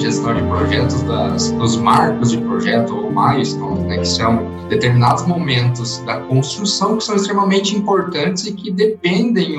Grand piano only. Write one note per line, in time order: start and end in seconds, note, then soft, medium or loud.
0.00 0.30 F2 medium
0.00 0.24 D3 soft
0.00 0.10 G3 soft
0.00 0.35 A#3 soft
0.00 0.36 A4 soft
0.10 0.49 G3 soft
0.35 3.66 F2 medium
0.61 1.00 D3 soft
0.85 1.26 G3 soft
1.11 1.53 A#3 soft
1.38 1.80 A4 soft
1.65 2.08 A#3 soft
1.91 2.36 A4 soft
2.20 2.66 A#3 soft
2.49 2.96 A4 soft
2.78 3.27 G3 soft
3.09 3.58 D3 soft
3.39 3.69 G3 soft
3.70 7.98 F2 soft
3.76 8.04 F3 soft
3.84 8.11 C4 soft
3.91 8.19 A4 soft
3.97 8.25 C5 soft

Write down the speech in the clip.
gestão de projetos das, dos marcos de projeto ou milestones, né? Que são determinados momentos da construção que são extremamente importantes e que dependem